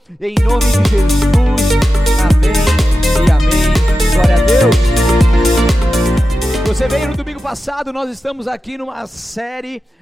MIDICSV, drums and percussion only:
0, 0, Header, 1, 2, 480
1, 0, Start_track
1, 0, Key_signature, -2, "minor"
1, 0, Tempo, 483871
1, 365, Time_signature, 4, 2, 24, 8
1, 9547, End_track
2, 0, Start_track
2, 0, Title_t, "Drums"
2, 365, Note_on_c, 9, 36, 125
2, 366, Note_on_c, 9, 42, 69
2, 373, Note_on_c, 9, 82, 47
2, 464, Note_off_c, 9, 36, 0
2, 465, Note_off_c, 9, 42, 0
2, 472, Note_off_c, 9, 82, 0
2, 489, Note_on_c, 9, 42, 38
2, 496, Note_on_c, 9, 82, 30
2, 588, Note_off_c, 9, 42, 0
2, 595, Note_off_c, 9, 82, 0
2, 606, Note_on_c, 9, 46, 106
2, 612, Note_on_c, 9, 82, 80
2, 705, Note_off_c, 9, 46, 0
2, 711, Note_off_c, 9, 82, 0
2, 730, Note_on_c, 9, 42, 55
2, 736, Note_on_c, 9, 82, 33
2, 829, Note_off_c, 9, 42, 0
2, 835, Note_off_c, 9, 82, 0
2, 844, Note_on_c, 9, 38, 118
2, 845, Note_on_c, 9, 36, 101
2, 846, Note_on_c, 9, 42, 68
2, 852, Note_on_c, 9, 82, 44
2, 943, Note_off_c, 9, 38, 0
2, 944, Note_off_c, 9, 36, 0
2, 945, Note_off_c, 9, 42, 0
2, 951, Note_off_c, 9, 82, 0
2, 969, Note_on_c, 9, 42, 38
2, 976, Note_on_c, 9, 82, 30
2, 1069, Note_off_c, 9, 42, 0
2, 1075, Note_off_c, 9, 82, 0
2, 1086, Note_on_c, 9, 46, 95
2, 1092, Note_on_c, 9, 82, 82
2, 1185, Note_off_c, 9, 46, 0
2, 1192, Note_off_c, 9, 82, 0
2, 1209, Note_on_c, 9, 37, 61
2, 1209, Note_on_c, 9, 42, 55
2, 1216, Note_on_c, 9, 82, 33
2, 1308, Note_off_c, 9, 37, 0
2, 1308, Note_off_c, 9, 42, 0
2, 1315, Note_off_c, 9, 82, 0
2, 1325, Note_on_c, 9, 36, 126
2, 1326, Note_on_c, 9, 42, 69
2, 1333, Note_on_c, 9, 82, 45
2, 1425, Note_off_c, 9, 36, 0
2, 1425, Note_off_c, 9, 42, 0
2, 1432, Note_off_c, 9, 82, 0
2, 1566, Note_on_c, 9, 46, 103
2, 1572, Note_on_c, 9, 82, 77
2, 1665, Note_off_c, 9, 46, 0
2, 1672, Note_off_c, 9, 82, 0
2, 1689, Note_on_c, 9, 42, 55
2, 1696, Note_on_c, 9, 82, 32
2, 1788, Note_off_c, 9, 42, 0
2, 1795, Note_off_c, 9, 82, 0
2, 1804, Note_on_c, 9, 38, 122
2, 1805, Note_on_c, 9, 36, 108
2, 1806, Note_on_c, 9, 42, 68
2, 1813, Note_on_c, 9, 82, 44
2, 1904, Note_off_c, 9, 36, 0
2, 1904, Note_off_c, 9, 38, 0
2, 1905, Note_off_c, 9, 42, 0
2, 1912, Note_off_c, 9, 82, 0
2, 1929, Note_on_c, 9, 37, 72
2, 1929, Note_on_c, 9, 42, 39
2, 1936, Note_on_c, 9, 82, 32
2, 2028, Note_off_c, 9, 37, 0
2, 2028, Note_off_c, 9, 42, 0
2, 2035, Note_off_c, 9, 82, 0
2, 2046, Note_on_c, 9, 46, 94
2, 2052, Note_on_c, 9, 82, 81
2, 2145, Note_off_c, 9, 46, 0
2, 2152, Note_off_c, 9, 82, 0
2, 2169, Note_on_c, 9, 42, 56
2, 2176, Note_on_c, 9, 82, 34
2, 2268, Note_off_c, 9, 42, 0
2, 2275, Note_off_c, 9, 82, 0
2, 2285, Note_on_c, 9, 36, 127
2, 2285, Note_on_c, 9, 42, 69
2, 2292, Note_on_c, 9, 82, 43
2, 2384, Note_off_c, 9, 36, 0
2, 2385, Note_off_c, 9, 42, 0
2, 2391, Note_off_c, 9, 82, 0
2, 2409, Note_on_c, 9, 42, 36
2, 2416, Note_on_c, 9, 82, 30
2, 2508, Note_off_c, 9, 42, 0
2, 2515, Note_off_c, 9, 82, 0
2, 2526, Note_on_c, 9, 46, 106
2, 2532, Note_on_c, 9, 82, 78
2, 2625, Note_off_c, 9, 46, 0
2, 2632, Note_off_c, 9, 82, 0
2, 2647, Note_on_c, 9, 38, 39
2, 2649, Note_on_c, 9, 42, 50
2, 2656, Note_on_c, 9, 82, 31
2, 2747, Note_off_c, 9, 38, 0
2, 2748, Note_off_c, 9, 42, 0
2, 2755, Note_off_c, 9, 82, 0
2, 2765, Note_on_c, 9, 36, 104
2, 2765, Note_on_c, 9, 38, 127
2, 2766, Note_on_c, 9, 42, 67
2, 2773, Note_on_c, 9, 82, 43
2, 2864, Note_off_c, 9, 36, 0
2, 2864, Note_off_c, 9, 38, 0
2, 2865, Note_off_c, 9, 42, 0
2, 2872, Note_off_c, 9, 82, 0
2, 2890, Note_on_c, 9, 42, 36
2, 2896, Note_on_c, 9, 82, 29
2, 2989, Note_off_c, 9, 42, 0
2, 2996, Note_off_c, 9, 82, 0
2, 3006, Note_on_c, 9, 46, 101
2, 3013, Note_on_c, 9, 82, 77
2, 3105, Note_off_c, 9, 46, 0
2, 3112, Note_off_c, 9, 82, 0
2, 3129, Note_on_c, 9, 37, 63
2, 3129, Note_on_c, 9, 42, 53
2, 3136, Note_on_c, 9, 82, 33
2, 3229, Note_off_c, 9, 37, 0
2, 3229, Note_off_c, 9, 42, 0
2, 3235, Note_off_c, 9, 82, 0
2, 3245, Note_on_c, 9, 36, 126
2, 3246, Note_on_c, 9, 42, 66
2, 3253, Note_on_c, 9, 82, 42
2, 3344, Note_off_c, 9, 36, 0
2, 3345, Note_off_c, 9, 42, 0
2, 3352, Note_off_c, 9, 82, 0
2, 3485, Note_on_c, 9, 46, 103
2, 3492, Note_on_c, 9, 82, 71
2, 3585, Note_off_c, 9, 46, 0
2, 3591, Note_off_c, 9, 82, 0
2, 3609, Note_on_c, 9, 42, 51
2, 3616, Note_on_c, 9, 82, 33
2, 3708, Note_off_c, 9, 42, 0
2, 3715, Note_off_c, 9, 82, 0
2, 3724, Note_on_c, 9, 38, 126
2, 3725, Note_on_c, 9, 36, 107
2, 3725, Note_on_c, 9, 42, 64
2, 3732, Note_on_c, 9, 82, 43
2, 3823, Note_off_c, 9, 38, 0
2, 3824, Note_off_c, 9, 36, 0
2, 3825, Note_off_c, 9, 42, 0
2, 3831, Note_off_c, 9, 82, 0
2, 3849, Note_on_c, 9, 37, 75
2, 3849, Note_on_c, 9, 42, 39
2, 3855, Note_on_c, 9, 82, 29
2, 3948, Note_off_c, 9, 37, 0
2, 3948, Note_off_c, 9, 42, 0
2, 3955, Note_off_c, 9, 82, 0
2, 3965, Note_on_c, 9, 46, 96
2, 3972, Note_on_c, 9, 82, 73
2, 4065, Note_off_c, 9, 46, 0
2, 4071, Note_off_c, 9, 82, 0
2, 4089, Note_on_c, 9, 42, 53
2, 4096, Note_on_c, 9, 82, 33
2, 4188, Note_off_c, 9, 42, 0
2, 4195, Note_off_c, 9, 82, 0
2, 4205, Note_on_c, 9, 36, 127
2, 4205, Note_on_c, 9, 42, 62
2, 4212, Note_on_c, 9, 82, 43
2, 4304, Note_off_c, 9, 36, 0
2, 4304, Note_off_c, 9, 42, 0
2, 4311, Note_off_c, 9, 82, 0
2, 4329, Note_on_c, 9, 42, 36
2, 4336, Note_on_c, 9, 82, 30
2, 4428, Note_off_c, 9, 42, 0
2, 4435, Note_off_c, 9, 82, 0
2, 4446, Note_on_c, 9, 46, 116
2, 4452, Note_on_c, 9, 82, 79
2, 4545, Note_off_c, 9, 46, 0
2, 4552, Note_off_c, 9, 82, 0
2, 4569, Note_on_c, 9, 42, 49
2, 4576, Note_on_c, 9, 82, 30
2, 4668, Note_off_c, 9, 42, 0
2, 4675, Note_off_c, 9, 82, 0
2, 4684, Note_on_c, 9, 38, 123
2, 4685, Note_on_c, 9, 36, 112
2, 4686, Note_on_c, 9, 42, 63
2, 4692, Note_on_c, 9, 82, 42
2, 4783, Note_off_c, 9, 38, 0
2, 4784, Note_off_c, 9, 36, 0
2, 4785, Note_off_c, 9, 42, 0
2, 4792, Note_off_c, 9, 82, 0
2, 4809, Note_on_c, 9, 42, 36
2, 4816, Note_on_c, 9, 82, 29
2, 4908, Note_off_c, 9, 42, 0
2, 4915, Note_off_c, 9, 82, 0
2, 4926, Note_on_c, 9, 46, 96
2, 4932, Note_on_c, 9, 82, 76
2, 5025, Note_off_c, 9, 46, 0
2, 5031, Note_off_c, 9, 82, 0
2, 5049, Note_on_c, 9, 37, 66
2, 5049, Note_on_c, 9, 42, 53
2, 5056, Note_on_c, 9, 82, 32
2, 5148, Note_off_c, 9, 37, 0
2, 5148, Note_off_c, 9, 42, 0
2, 5155, Note_off_c, 9, 82, 0
2, 5165, Note_on_c, 9, 36, 127
2, 5166, Note_on_c, 9, 42, 66
2, 5172, Note_on_c, 9, 82, 44
2, 5264, Note_off_c, 9, 36, 0
2, 5265, Note_off_c, 9, 42, 0
2, 5272, Note_off_c, 9, 82, 0
2, 5406, Note_on_c, 9, 46, 108
2, 5412, Note_on_c, 9, 82, 75
2, 5505, Note_off_c, 9, 46, 0
2, 5511, Note_off_c, 9, 82, 0
2, 5529, Note_on_c, 9, 42, 51
2, 5535, Note_on_c, 9, 82, 33
2, 5628, Note_off_c, 9, 42, 0
2, 5635, Note_off_c, 9, 82, 0
2, 5644, Note_on_c, 9, 38, 124
2, 5645, Note_on_c, 9, 36, 108
2, 5646, Note_on_c, 9, 42, 64
2, 5652, Note_on_c, 9, 82, 44
2, 5743, Note_off_c, 9, 38, 0
2, 5744, Note_off_c, 9, 36, 0
2, 5745, Note_off_c, 9, 42, 0
2, 5752, Note_off_c, 9, 82, 0
2, 5769, Note_on_c, 9, 37, 80
2, 5769, Note_on_c, 9, 42, 35
2, 5776, Note_on_c, 9, 82, 29
2, 5868, Note_off_c, 9, 37, 0
2, 5868, Note_off_c, 9, 42, 0
2, 5875, Note_off_c, 9, 82, 0
2, 5886, Note_on_c, 9, 46, 102
2, 5892, Note_on_c, 9, 82, 75
2, 5985, Note_off_c, 9, 46, 0
2, 5991, Note_off_c, 9, 82, 0
2, 6009, Note_on_c, 9, 42, 55
2, 6015, Note_on_c, 9, 82, 32
2, 6108, Note_off_c, 9, 42, 0
2, 6115, Note_off_c, 9, 82, 0
2, 6125, Note_on_c, 9, 36, 127
2, 6125, Note_on_c, 9, 42, 62
2, 6132, Note_on_c, 9, 82, 45
2, 6224, Note_off_c, 9, 36, 0
2, 6225, Note_off_c, 9, 42, 0
2, 6231, Note_off_c, 9, 82, 0
2, 6249, Note_on_c, 9, 42, 35
2, 6255, Note_on_c, 9, 82, 31
2, 6348, Note_off_c, 9, 42, 0
2, 6354, Note_off_c, 9, 82, 0
2, 6365, Note_on_c, 9, 46, 115
2, 6372, Note_on_c, 9, 82, 78
2, 6464, Note_off_c, 9, 46, 0
2, 6471, Note_off_c, 9, 82, 0
2, 6487, Note_on_c, 9, 38, 36
2, 6495, Note_on_c, 9, 82, 33
2, 6586, Note_off_c, 9, 38, 0
2, 6594, Note_off_c, 9, 82, 0
2, 6603, Note_on_c, 9, 38, 116
2, 6605, Note_on_c, 9, 36, 110
2, 6605, Note_on_c, 9, 42, 61
2, 6612, Note_on_c, 9, 82, 43
2, 6703, Note_off_c, 9, 38, 0
2, 6704, Note_off_c, 9, 36, 0
2, 6704, Note_off_c, 9, 42, 0
2, 6711, Note_off_c, 9, 82, 0
2, 6728, Note_on_c, 9, 42, 33
2, 6735, Note_on_c, 9, 82, 30
2, 6828, Note_off_c, 9, 42, 0
2, 6834, Note_off_c, 9, 82, 0
2, 6845, Note_on_c, 9, 46, 97
2, 6852, Note_on_c, 9, 82, 75
2, 6944, Note_off_c, 9, 46, 0
2, 6951, Note_off_c, 9, 82, 0
2, 6969, Note_on_c, 9, 37, 68
2, 6969, Note_on_c, 9, 42, 52
2, 6976, Note_on_c, 9, 82, 33
2, 7068, Note_off_c, 9, 37, 0
2, 7068, Note_off_c, 9, 42, 0
2, 7075, Note_off_c, 9, 82, 0
2, 7085, Note_on_c, 9, 36, 127
2, 7085, Note_on_c, 9, 42, 61
2, 7092, Note_on_c, 9, 82, 44
2, 7184, Note_off_c, 9, 36, 0
2, 7185, Note_off_c, 9, 42, 0
2, 7191, Note_off_c, 9, 82, 0
2, 7325, Note_on_c, 9, 46, 105
2, 7332, Note_on_c, 9, 82, 74
2, 7425, Note_off_c, 9, 46, 0
2, 7431, Note_off_c, 9, 82, 0
2, 7449, Note_on_c, 9, 42, 48
2, 7456, Note_on_c, 9, 82, 32
2, 7548, Note_off_c, 9, 42, 0
2, 7555, Note_off_c, 9, 82, 0
2, 7564, Note_on_c, 9, 38, 121
2, 7565, Note_on_c, 9, 36, 107
2, 7566, Note_on_c, 9, 42, 65
2, 7572, Note_on_c, 9, 82, 44
2, 7663, Note_off_c, 9, 38, 0
2, 7664, Note_off_c, 9, 36, 0
2, 7665, Note_off_c, 9, 42, 0
2, 7672, Note_off_c, 9, 82, 0
2, 7689, Note_on_c, 9, 37, 79
2, 7689, Note_on_c, 9, 42, 35
2, 7696, Note_on_c, 9, 82, 30
2, 7788, Note_off_c, 9, 37, 0
2, 7788, Note_off_c, 9, 42, 0
2, 7795, Note_off_c, 9, 82, 0
2, 7805, Note_on_c, 9, 46, 94
2, 7812, Note_on_c, 9, 82, 80
2, 7904, Note_off_c, 9, 46, 0
2, 7911, Note_off_c, 9, 82, 0
2, 7929, Note_on_c, 9, 42, 52
2, 7935, Note_on_c, 9, 82, 33
2, 8028, Note_off_c, 9, 42, 0
2, 8035, Note_off_c, 9, 82, 0
2, 9547, End_track
0, 0, End_of_file